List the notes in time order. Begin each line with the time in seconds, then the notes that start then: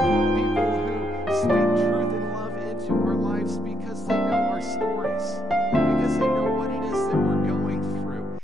Already playing: C5 G5
0.00 F2
0.04 F3 G#3
0.11 D#4
0.56 G#4 F5
1.27 G4 D#5
1.43 A#2 F3
1.50 G#3 F4 D5
1.54 D4
2.89 G2 F3 A3 A#3 C4
4.07 G3 A#3 C4 D4 E5
4.32 F5
4.81 A4
5.04 D5
5.51 F5
5.72 D2 D3 F3 C4 E5
6.21 C5
6.46 A4
6.92 G4
7.12 G2 D3 F3 B3